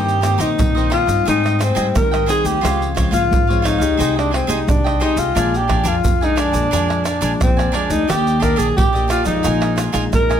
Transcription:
Already playing: G2 D#3 A#3 C4 D#4 G4 C5 D#5
0.08 pandeiro, shaker
0.21 D#3 A#3 C4 D#4 G4 C5 D#5, pandeiro, tamborim, shaker
0.38 A#1 D#4 G4 C5 D#5, pandeiro, shaker
0.58 A#1 G2, pandeiro, shaker, surdo
0.75 D#3 A#3 C4 G4 C5 D#5, pandeiro, shaker
0.90 D#4 F4 G4 C5 D#5, pandeiro, tamborim
1.06 G2 G3 C4 D#4 G4 C5 D#5, pandeiro, shaker
1.25 G#2 D#4 G#4 C5 D#5 G5, pandeiro, shaker, surdo
1.44 C5 D#5 G5, pandeiro, tamborim, shaker
1.59 C4 G#4 C5 D#5 G5, pandeiro, tamborim, shaker
1.75 G#2 G3 C4 D#4 G#4 C5 D#5 G5, pandeiro, shaker
1.95 G#2 D#3 A#4, pandeiro, tamborim, shaker, surdo
2.11 C5 D#5 G5, pandeiro, tamborim, shaker
2.26 G3 C4 D#4 G#4 C5 D#5 G5, pandeiro, shaker
2.44 D2 G4, pandeiro, shaker
2.61 C#2 C#3 F3 G#3 C4 F4 C5 C#5 F5, pandeiro, tamborim, shaker, surdo
2.82 pandeiro, shaker
2.95 F3 G#3 C4 F4 C5 C#5 F5, pandeiro, tamborim, shaker, surdo
3.11 G#1 F4 C5 C#5 F5, pandeiro, shaker
3.31 G#1 G#2, pandeiro, shaker, surdo
3.47 F3 G#3 C4 C5 C#5 F5, pandeiro, shaker
3.62 D#4 F4 C5 C#5 F5, pandeiro, tamborim, shaker
3.78 C#2 G#3 D#4 G4 C5 C#5 F5, pandeiro, shaker
3.97 C2 C3 G#4 C5 D#5 G5, pandeiro, shaker, surdo
4.15 D4 C5 D#5 G5, pandeiro, tamborim, shaker
4.31 C4 G#4 C5 D#5 G5, pandeiro, tamborim
4.47 C2 G#3 D#4 G4 G#4 C5 D#5 G5, pandeiro, shaker
4.67 C2 C3 D4, pandeiro, tamborim, shaker, surdo
4.84 C5 D#5 G5, pandeiro, tamborim, shaker
5.00 G#3 D#4 G4 G#4 C5 D#5 G5, pandeiro
5.16 C2 F4, pandeiro, shaker
5.35 A#1 A#2 F3 G#3 D4 A#4 D5 G#5, pandeiro, tamborim, shaker, surdo
5.54 G4, pandeiro, shaker
5.68 F3 G#3 D4 A#4 D5 G#5, pandeiro, tamborim, surdo
5.84 F2 D4 F4 A#4 D5 G#5, pandeiro, shaker
6.04 F2, pandeiro, shaker, surdo
6.21 F3 G#3 D4 D#4 A#4 D5 G#5, pandeiro, shaker
6.36 D4 A#4 D5 G#5, pandeiro, tamborim, shaker
6.51 A#1 F3 G#3 D4 A#4 D5 G#5, pandeiro, shaker
6.71 F2 A#2 F3 G#3 D4 A#4 D5 G#5, pandeiro, shaker, surdo
6.88 A#4 D5 G#5, pandeiro, tamborim, shaker
7.04 D4 A#4 D5 G#5, pandeiro, tamborim, shaker
7.21 A#1 F3 G#3 D4 A#4 D5 G#5, pandeiro, shaker
7.40 A#1 F2 C4, pandeiro, tamborim, shaker, surdo
7.57 A#4 D5 G#5, pandeiro, tamborim, shaker
7.72 F3 G#3 D4 A#4 D5 G#5, pandeiro
7.90 D2 D#4, pandeiro, shaker
8.07 D#2 D#3 A#3 D4 G4 D5 D#5, pandeiro, tamborim, shaker, surdo
8.27 pandeiro, shaker
8.40 A#3 D4 G4 A#4 D5 D#5, pandeiro, tamborim, shaker, surdo
8.56 A#1 D4 G4 G#4 D5 D#5, pandeiro, shaker
8.77 A#1 A#2 G4, pandeiro, shaker, surdo
8.93 A#3 D4 G4 D5 D#5, pandeiro, shaker
9.08 D4 F4 G4 D5 D#5, pandeiro, tamborim, shaker
9.24 F2 F3 G#3 D#4 G4 D5 D#5, pandeiro, shaker
9.43 A#1 A#2 F4 A#4 D#5 G#5, pandeiro, shaker, surdo
9.61 A#4 D#5 G#5, pandeiro, tamborim, shaker
9.76 F4 A#4 D#5 G#5, pandeiro, tamborim, shaker
9.92 A#1 F3 G#3 D#4 F4 A#4 D#5 G#5, pandeiro, shaker
10.13 A#1 F2 A#4, pandeiro, tamborim, shaker, surdo
10.29 A#4 D#5 G#5, pandeiro, tamborim, shaker

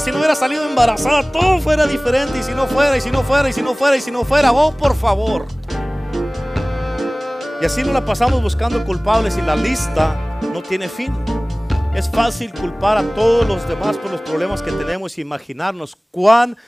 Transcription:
Already playing: D#3 G3 A#3 D4 G4 A#4 D5
0.12 D#3 G3 D4 G4 A#4, closed hi-hat
0.35 closed hi-hat
0.55 D#4, closed hi-hat
0.78 D#1 D#2 A#2
0.98 D#1 D#3 G3 D4 G4 A#4, closed hi-hat
1.21 D#2 A#2, closed hi-hat
1.41 A#1, kick, cross-stick, closed hi-hat
1.64 D#2 A#2
1.84 D#1 D#3 G3 D4 G4 A#4, cross-stick, closed hi-hat
2.06 D#2 A#2 C4, closed hi-hat
2.25 F1 D#3 A3 C4 G4, closed hi-hat
2.31 F4
2.49 F2 C3
2.70 F3 A3 C4 D#4 A4, closed hi-hat
2.91 F1 F2 C3, closed hi-hat
3.13 G1, kick, cross-stick, closed hi-hat
3.35 F2 C3
3.55 F3 A3 C4 D#4 A4, closed hi-hat
3.78 closed hi-hat
3.97 closed hi-hat
4.21 G1 F2 C3
4.41 F1 F3 A3 C4 D#4 A4, closed hi-hat
4.64 F2 C3, closed hi-hat
4.84 C2, kick, cross-stick, closed hi-hat
5.07 F2 C3
5.27 F1 F3 A3 C4 D#4 A4, closed hi-hat
5.49 F2 C3, closed hi-hat
5.68 G1 D3 F3 A#3 D4 F4, closed hi-hat
5.74 G4
5.93 G2 D3
6.08 B3
6.13 G3 A#3 C4 D4 F4 A#4, closed hi-hat
6.34 F1 G2 D3, closed hi-hat
6.56 A1, kick, cross-stick, closed hi-hat
6.78 G2 D3
6.98 G3 A#3 D4 F4 A#4, closed hi-hat
7.21 closed hi-hat
7.41 D4, closed hi-hat
7.64 G1 G2 D3
7.84 G1 G3 A#3 D4 F4 A#4, closed hi-hat
8.07 G2 D3, closed hi-hat
8.27 D2, kick, cross-stick, closed hi-hat
8.50 G2 D3
8.70 A1 G3 A#3 D4 F4 A#4, closed hi-hat
8.92 G2 D3 F4, closed hi-hat
9.10 A#1 F3 A#3 D4 A4, closed hi-hat
9.15 A3 D4
9.35 A#2 F3
9.56 A3 A#3 D4 A4, closed hi-hat
9.78 A1 A#2 F3, closed hi-hat
9.99 A#1, kick, cross-stick, closed hi-hat
10.21 A#2 F3
10.41 A3 A#3 D4 A4, closed hi-hat
10.64 closed hi-hat
10.84 closed hi-hat
11.07 A#1 A#2 F3
11.27 A1 A3 A#3 D4 A4 A#5, closed hi-hat
11.49 A#2 F3, closed hi-hat
11.70 D2 A5, kick, cross-stick, closed hi-hat
11.92 A#2 F3 F5
12.13 F1 A3 A#3 D4 A4 D5, cross-stick, open hi-hat
12.35 A#2 F3, closed hi-hat
12.53 D#1 D3 D#3 A#3 D4 F4, closed hi-hat
12.59 G4
12.78 D#2 A#2
12.98 D#3 G3 C4 D4 G4 A#4, closed hi-hat
13.20 D1 D#2 A#2, closed hi-hat
13.41 F1, kick, cross-stick, closed hi-hat
13.63 D#2 A#2
13.83 D#3 G3 D4 G4 A#4, closed hi-hat
14.07 closed hi-hat
14.26 D4, closed hi-hat
14.49 D#1 D#2 A#2
14.69 D#1 D#3 G3 D4 G4 A#4, closed hi-hat

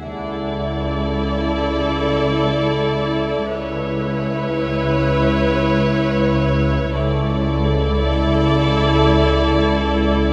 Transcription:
0.04 C#2 E4 A4 D5 E5
3.48 C#2 E4 B4 C#5 E5
6.94 C#2 E4 A4 D5 E5

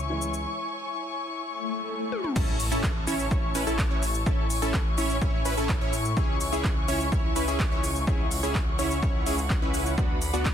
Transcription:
Already playing: C#2 E4 C#5 G#5 C#6
0.09 E3 G#3 C#4 E4
0.22 shaker
0.34 shaker
1.41 swell
2.12 high tom
2.24 mid tom
2.36 A1 C#4 E4 A4 C#5 A5 C#6, kick, crash, impact, shaker
2.60 open hi-hat, shaker
2.72 A1 C#4 E4 A4, shaker
2.84 kick, clap, shaker
3.07 A1 C#4 E4 C#5, open hi-hat, shaker
3.19 shaker
3.31 A1 C#4 E4 C#5, kick, shaker
3.55 A1 C#4 E4 B4, open hi-hat, shaker
3.67 A1 C#4 E4 A4, shaker
3.79 kick, clap, shaker
3.91 A1 C#4 E4 C#5
4.03 open hi-hat, shaker
4.15 shaker
4.26 C#4 E4 A4 G#5, kick, shaker
4.50 open hi-hat, shaker
4.62 A1 C#4 E4 A4, shaker
4.74 kick, clap, shaker
4.98 A1 C#4 E4 C#5, open hi-hat, shaker
5.10 shaker
5.22 C#4 C#5, kick, shaker
5.45 A1 C#4 E4 B4, open hi-hat, shaker
5.57 A1 C#4 E4 A4, shaker
5.69 kick, clap, shaker
5.81 A2 C#4 E4 C#5
5.93 open hi-hat, shaker
6.05 shaker
6.17 C#4 E4 G#4 G#5, kick, shaker
6.41 open hi-hat, shaker
6.52 C#2 C#4 E4 G#4, shaker
6.64 kick, clap, shaker
6.88 C#2 C#4 E4 C#5, open hi-hat, shaker
7.00 shaker
7.12 C#4 E4 C#5, kick, shaker
7.36 C#2 C#4 E4 B4, open hi-hat, shaker
7.48 C#2 C#4 E4 G#4, shaker
7.60 kick, clap, shaker
7.72 C#2 C#4 E4 C#5
7.84 open hi-hat, shaker
7.96 shaker
8.07 C#4 E4 G#4 F#5, kick, shaker
8.31 open hi-hat, shaker
8.43 C#2 C#4 E4 G#4, shaker
8.55 kick, clap, shaker
8.79 C#2 C#4 E4 C#5, open hi-hat, shaker
8.91 shaker
9.03 C#2 C#4 E4 C#5, kick, shaker
9.26 C#2 C#4 E4 G#4, open hi-hat, shaker
9.38 shaker
9.50 kick, clap, shaker
9.62 C#2 C#4 E4 B4
9.74 open hi-hat, shaker
9.86 shaker
9.98 B3 D4 F#4 B4 B5, kick, shaker
10.22 open hi-hat, shaker
10.34 D2 B3 D4 F#4, shaker
10.45 kick, clap, shaker

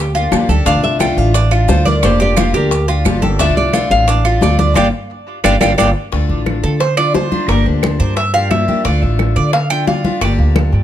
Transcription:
Already playing: D2 G4
0.15 A#3 D4 F4 G4, high bongo, high conga, maracas
0.32 E2 D3 F3 A#3 D4 G4, high bongo, low bongo, high conga, claves, maracas
0.49 D2 A#3 D4 G4 A4, high conga, maracas
0.65 D2 D3 A3 D4 F4 F5, high bongo, high conga, maracas
0.74 C2
0.83 E5, high bongo, high conga, maracas
0.99 D3 A3 D4 F4 G5, high bongo, high conga, claves, maracas
1.17 A1 F5, high bongo, high conga, maracas
1.34 D4, muted steel-string acoustic guitar stroke, high bongo, high conga, maracas
1.51 A3 D4 F4, high bongo, high conga, claves, maracas
1.68 D2 D3 A3 D4 F4 C5, high bongo, low bongo, high conga, maracas
1.85 A3 D4 F4 A#4 D5, high conga, maracas
2.03 G1 D3 F3 A#3 D4 G4 C5, high bongo, high conga, claves, maracas
2.11 F1
2.20 G4 D5, high bongo, high conga, maracas
2.37 D3 F3 A#3 D4 F4 G4, high bongo, high conga, claves, maracas
2.54 D2 G4 A#4, high bongo, high conga, maracas
2.71 muted steel-string acoustic guitar stroke, high bongo, high conga, maracas
2.88 A#3 D4 F4 G4, high bongo, high conga, maracas
3.05 G1 D3 F3 A#3 D4 G4, high bongo, low bongo, high conga, claves, maracas
3.22 A#3 D4 G4 A4, high conga, maracas
3.39 D2 D3 A3 D4 F4 E5, high bongo, high conga, maracas
3.49 C2
3.57 D5, high bongo, high conga, maracas
3.73 D3 A3 D4 F4, high bongo, high conga, claves, maracas
3.90 A1 F5, high bongo, high conga, maracas
4.07 D4, muted steel-string acoustic guitar stroke, high bongo, high conga, maracas
4.24 A3 D4 F4, high bongo, high conga, claves, maracas
4.41 D2 D3 A3 D4 F4 D5, high bongo, low bongo, high conga, maracas
4.59 A3 D4 F4 D5, high conga, maracas
4.75 G1 G3 A#3 D4 F4 G4 D5 F5 G5, high bongo, high conga, claves, maracas
5.44 G1 G3 A#3 D4 F4 G4 D5 F5 G5, high bongo, high conga, claves, maracas
5.61 G1 G3 A#3 D4 F4 G4 D5 F5 G5, high bongo, high conga, claves, maracas
5.78 G1 G3 A#3 D4 F4 G4 D5 F5 G5, high bongo, high conga, claves, maracas
6.12 D2 D3 A3 D4 F4, high bongo, high conga
6.29 A1, high bongo, high conga
6.46 high bongo, high conga, claves
6.63 D3 A4, high bongo, high conga
6.80 C5, muted steel-string acoustic guitar stroke, high bongo, high conga
6.97 A3 D4 F4 D5, high bongo, high conga, claves
7.14 A3 D4 F4 C5, high bongo, low bongo, high conga
7.31 A3 D4 F4, high conga
7.48 G1 D3 F3 A#3 D4 G4 A#4, high bongo, claves
7.66 D2, high bongo, high conga
7.83 high bongo, high conga, claves
8.00 G2 C5, high bongo, high conga
8.16 E5, muted steel-string acoustic guitar stroke, high bongo, high conga
8.34 F3 A#3 D4 G4 F5, high bongo, high conga
8.51 F3 A#3 D4 G4 E5, high bongo, low bongo, high conga, claves
8.68 F3 A#3 D4 G4, high conga
8.85 D2 D3 A3 D4 F4 D5, high bongo, high conga
9.02 A1, high bongo, high conga
9.19 high bongo, high conga, claves
9.36 D3 D5, high bongo, high conga
9.53 F5, muted steel-string acoustic guitar stroke, high bongo, high conga
9.70 A3 D4 F4 G5, high bongo, high conga, claves
9.87 D3 A3 D4 F4 F5, high bongo, low bongo, high conga
10.04 A3 D4 F4, high conga
10.21 G1 D3 F3 A#3 D4 G4 D5, high bongo, high conga, claves
10.39 D2, high bongo, high conga
10.56 high bongo, high conga, claves
10.72 G2, high bongo, high conga

